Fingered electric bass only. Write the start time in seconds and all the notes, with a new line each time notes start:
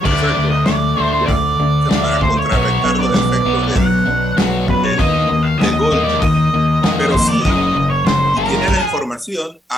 0.05 D2
0.38 D2
0.68 D2
0.99 D2
1.28 D2
1.60 D2
1.91 D2
2.52 B1
2.84 B1
3.15 B1
3.45 B1
3.76 B1
4.07 B1
4.37 B1
5.00 D#2
5.31 D#2
5.61 D#2
5.91 D#2
6.22 D#2
6.54 D#2
6.84 F2
7.45 F#1
7.76 F#1
8.06 F#1
8.37 F#1